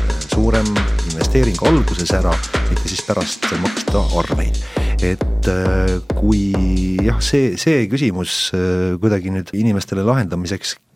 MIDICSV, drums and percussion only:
0, 0, Header, 1, 2, 480
1, 0, Start_track
1, 0, Tempo, 444444
1, 347, Time_signature, 4, 2, 24, 8
1, 9824, End_track
2, 0, Start_track
2, 0, Title_t, "Drums"
2, 106, Note_on_c, 9, 37, 95
2, 106, Note_on_c, 9, 46, 87
2, 214, Note_off_c, 9, 37, 0
2, 214, Note_off_c, 9, 46, 0
2, 229, Note_on_c, 9, 42, 64
2, 229, Note_on_c, 9, 82, 70
2, 337, Note_off_c, 9, 42, 0
2, 337, Note_off_c, 9, 82, 0
2, 347, Note_on_c, 9, 36, 108
2, 347, Note_on_c, 9, 37, 69
2, 347, Note_on_c, 9, 42, 69
2, 347, Note_on_c, 9, 51, 76
2, 347, Note_on_c, 9, 82, 57
2, 455, Note_off_c, 9, 36, 0
2, 455, Note_off_c, 9, 37, 0
2, 455, Note_off_c, 9, 42, 0
2, 455, Note_off_c, 9, 51, 0
2, 455, Note_off_c, 9, 82, 0
2, 469, Note_on_c, 9, 82, 32
2, 577, Note_off_c, 9, 82, 0
2, 587, Note_on_c, 9, 37, 93
2, 587, Note_on_c, 9, 39, 68
2, 587, Note_on_c, 9, 46, 105
2, 695, Note_off_c, 9, 37, 0
2, 695, Note_off_c, 9, 39, 0
2, 695, Note_off_c, 9, 46, 0
2, 708, Note_on_c, 9, 42, 66
2, 708, Note_on_c, 9, 82, 68
2, 816, Note_off_c, 9, 42, 0
2, 816, Note_off_c, 9, 82, 0
2, 827, Note_on_c, 9, 36, 114
2, 827, Note_on_c, 9, 37, 93
2, 827, Note_on_c, 9, 39, 125
2, 827, Note_on_c, 9, 42, 66
2, 827, Note_on_c, 9, 51, 71
2, 827, Note_on_c, 9, 82, 55
2, 935, Note_off_c, 9, 36, 0
2, 935, Note_off_c, 9, 37, 0
2, 935, Note_off_c, 9, 39, 0
2, 935, Note_off_c, 9, 42, 0
2, 935, Note_off_c, 9, 51, 0
2, 935, Note_off_c, 9, 82, 0
2, 949, Note_on_c, 9, 82, 32
2, 1057, Note_off_c, 9, 82, 0
2, 1066, Note_on_c, 9, 37, 69
2, 1066, Note_on_c, 9, 46, 94
2, 1174, Note_off_c, 9, 37, 0
2, 1174, Note_off_c, 9, 46, 0
2, 1189, Note_on_c, 9, 42, 65
2, 1189, Note_on_c, 9, 82, 65
2, 1297, Note_off_c, 9, 42, 0
2, 1297, Note_off_c, 9, 82, 0
2, 1306, Note_on_c, 9, 37, 100
2, 1306, Note_on_c, 9, 42, 66
2, 1306, Note_on_c, 9, 51, 75
2, 1306, Note_on_c, 9, 82, 56
2, 1307, Note_on_c, 9, 36, 114
2, 1414, Note_off_c, 9, 37, 0
2, 1414, Note_off_c, 9, 42, 0
2, 1414, Note_off_c, 9, 51, 0
2, 1414, Note_off_c, 9, 82, 0
2, 1415, Note_off_c, 9, 36, 0
2, 1428, Note_on_c, 9, 82, 33
2, 1536, Note_off_c, 9, 82, 0
2, 1546, Note_on_c, 9, 37, 90
2, 1546, Note_on_c, 9, 46, 107
2, 1654, Note_off_c, 9, 37, 0
2, 1654, Note_off_c, 9, 46, 0
2, 1668, Note_on_c, 9, 42, 65
2, 1668, Note_on_c, 9, 82, 67
2, 1776, Note_off_c, 9, 42, 0
2, 1776, Note_off_c, 9, 82, 0
2, 1786, Note_on_c, 9, 36, 112
2, 1786, Note_on_c, 9, 37, 63
2, 1786, Note_on_c, 9, 39, 127
2, 1786, Note_on_c, 9, 42, 66
2, 1786, Note_on_c, 9, 51, 73
2, 1786, Note_on_c, 9, 82, 57
2, 1894, Note_off_c, 9, 36, 0
2, 1894, Note_off_c, 9, 37, 0
2, 1894, Note_off_c, 9, 39, 0
2, 1894, Note_off_c, 9, 42, 0
2, 1894, Note_off_c, 9, 51, 0
2, 1894, Note_off_c, 9, 82, 0
2, 1909, Note_on_c, 9, 82, 34
2, 2017, Note_off_c, 9, 82, 0
2, 2026, Note_on_c, 9, 37, 92
2, 2026, Note_on_c, 9, 46, 86
2, 2134, Note_off_c, 9, 37, 0
2, 2134, Note_off_c, 9, 46, 0
2, 2148, Note_on_c, 9, 42, 66
2, 2148, Note_on_c, 9, 82, 68
2, 2256, Note_off_c, 9, 42, 0
2, 2256, Note_off_c, 9, 82, 0
2, 2266, Note_on_c, 9, 36, 112
2, 2266, Note_on_c, 9, 37, 90
2, 2266, Note_on_c, 9, 42, 70
2, 2266, Note_on_c, 9, 51, 73
2, 2266, Note_on_c, 9, 82, 53
2, 2374, Note_off_c, 9, 36, 0
2, 2374, Note_off_c, 9, 37, 0
2, 2374, Note_off_c, 9, 42, 0
2, 2374, Note_off_c, 9, 51, 0
2, 2374, Note_off_c, 9, 82, 0
2, 2389, Note_on_c, 9, 82, 32
2, 2497, Note_off_c, 9, 82, 0
2, 2506, Note_on_c, 9, 37, 67
2, 2506, Note_on_c, 9, 39, 67
2, 2506, Note_on_c, 9, 46, 106
2, 2614, Note_off_c, 9, 37, 0
2, 2614, Note_off_c, 9, 39, 0
2, 2614, Note_off_c, 9, 46, 0
2, 2628, Note_on_c, 9, 42, 69
2, 2628, Note_on_c, 9, 82, 64
2, 2736, Note_off_c, 9, 42, 0
2, 2736, Note_off_c, 9, 82, 0
2, 2746, Note_on_c, 9, 36, 116
2, 2746, Note_on_c, 9, 37, 88
2, 2746, Note_on_c, 9, 39, 127
2, 2746, Note_on_c, 9, 42, 72
2, 2746, Note_on_c, 9, 51, 72
2, 2746, Note_on_c, 9, 82, 53
2, 2854, Note_off_c, 9, 36, 0
2, 2854, Note_off_c, 9, 37, 0
2, 2854, Note_off_c, 9, 39, 0
2, 2854, Note_off_c, 9, 42, 0
2, 2854, Note_off_c, 9, 51, 0
2, 2854, Note_off_c, 9, 82, 0
2, 2869, Note_on_c, 9, 82, 32
2, 2977, Note_off_c, 9, 82, 0
2, 2986, Note_on_c, 9, 37, 90
2, 2986, Note_on_c, 9, 46, 88
2, 3094, Note_off_c, 9, 37, 0
2, 3094, Note_off_c, 9, 46, 0
2, 3108, Note_on_c, 9, 42, 69
2, 3108, Note_on_c, 9, 82, 62
2, 3216, Note_off_c, 9, 42, 0
2, 3216, Note_off_c, 9, 82, 0
2, 3226, Note_on_c, 9, 37, 67
2, 3226, Note_on_c, 9, 42, 70
2, 3226, Note_on_c, 9, 51, 75
2, 3226, Note_on_c, 9, 82, 54
2, 3334, Note_off_c, 9, 37, 0
2, 3334, Note_off_c, 9, 42, 0
2, 3334, Note_off_c, 9, 51, 0
2, 3334, Note_off_c, 9, 82, 0
2, 3348, Note_on_c, 9, 82, 33
2, 3456, Note_off_c, 9, 82, 0
2, 3466, Note_on_c, 9, 38, 64
2, 3466, Note_on_c, 9, 46, 106
2, 3574, Note_off_c, 9, 38, 0
2, 3574, Note_off_c, 9, 46, 0
2, 3588, Note_on_c, 9, 42, 68
2, 3588, Note_on_c, 9, 82, 66
2, 3696, Note_off_c, 9, 42, 0
2, 3696, Note_off_c, 9, 82, 0
2, 3706, Note_on_c, 9, 38, 81
2, 3706, Note_on_c, 9, 39, 127
2, 3706, Note_on_c, 9, 42, 70
2, 3706, Note_on_c, 9, 51, 71
2, 3706, Note_on_c, 9, 82, 54
2, 3814, Note_off_c, 9, 38, 0
2, 3814, Note_off_c, 9, 39, 0
2, 3814, Note_off_c, 9, 42, 0
2, 3814, Note_off_c, 9, 51, 0
2, 3814, Note_off_c, 9, 82, 0
2, 3828, Note_on_c, 9, 38, 77
2, 3828, Note_on_c, 9, 82, 34
2, 3936, Note_off_c, 9, 38, 0
2, 3936, Note_off_c, 9, 82, 0
2, 3946, Note_on_c, 9, 38, 100
2, 3946, Note_on_c, 9, 46, 89
2, 4054, Note_off_c, 9, 38, 0
2, 4054, Note_off_c, 9, 46, 0
2, 4068, Note_on_c, 9, 38, 86
2, 4068, Note_on_c, 9, 42, 65
2, 4068, Note_on_c, 9, 82, 64
2, 4176, Note_off_c, 9, 38, 0
2, 4176, Note_off_c, 9, 42, 0
2, 4176, Note_off_c, 9, 82, 0
2, 4186, Note_on_c, 9, 49, 94
2, 4187, Note_on_c, 9, 36, 120
2, 4294, Note_off_c, 9, 49, 0
2, 4295, Note_off_c, 9, 36, 0
2, 4426, Note_on_c, 9, 46, 105
2, 4534, Note_off_c, 9, 46, 0
2, 4667, Note_on_c, 9, 36, 118
2, 4775, Note_off_c, 9, 36, 0
2, 4906, Note_on_c, 9, 46, 90
2, 5014, Note_off_c, 9, 46, 0
2, 5147, Note_on_c, 9, 36, 119
2, 5255, Note_off_c, 9, 36, 0
2, 5386, Note_on_c, 9, 46, 103
2, 5494, Note_off_c, 9, 46, 0
2, 5627, Note_on_c, 9, 36, 118
2, 5735, Note_off_c, 9, 36, 0
2, 5866, Note_on_c, 9, 46, 87
2, 5974, Note_off_c, 9, 46, 0
2, 6107, Note_on_c, 9, 36, 115
2, 6215, Note_off_c, 9, 36, 0
2, 6346, Note_on_c, 9, 46, 109
2, 6454, Note_off_c, 9, 46, 0
2, 6587, Note_on_c, 9, 36, 116
2, 6695, Note_off_c, 9, 36, 0
2, 6827, Note_on_c, 9, 46, 93
2, 6935, Note_off_c, 9, 46, 0
2, 7067, Note_on_c, 9, 36, 120
2, 7175, Note_off_c, 9, 36, 0
2, 7307, Note_on_c, 9, 46, 103
2, 7415, Note_off_c, 9, 46, 0
2, 7547, Note_on_c, 9, 36, 113
2, 7655, Note_off_c, 9, 36, 0
2, 7787, Note_on_c, 9, 46, 87
2, 7895, Note_off_c, 9, 46, 0
2, 9824, End_track
0, 0, End_of_file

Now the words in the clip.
suurem investeering alguses ära, mitte siis pärast maksta arveid. et kui jah, see, see küsimus kuidagi nüüd inimestele lahendamiseks